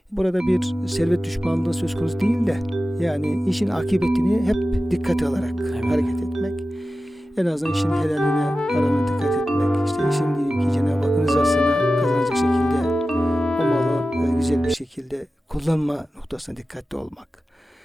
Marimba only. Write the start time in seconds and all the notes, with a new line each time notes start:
0.40 B3
0.92 G4
1.43 B3
1.96 G4
2.21 B3
2.72 G4
3.24 B3
3.76 G4
4.02 B3
4.54 G4
5.05 B3
5.58 G4
5.83 B3
6.35 G4
7.66 D4
8.17 G4
8.70 B3
9.21 A4
9.47 D4
9.99 G4
10.51 B3
11.03 A4
11.28 D4
11.80 G4
12.32 B3
12.84 A4
13.09 D4
13.61 G4
14.12 B3
14.64 A4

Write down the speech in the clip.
Burada bir servet düşmanlığı söz konusu değil de yani işin akıbetini hep dikkate alarak Evet. hareket etmek. En azından işin helaline, haramına dikkat etmek. İşte işin diyelim ki Cenab-ı Hakk'ın rızasına kazanacak şekilde o malı e, güzel bir şekilde kullanma noktasına dikkatli olmak.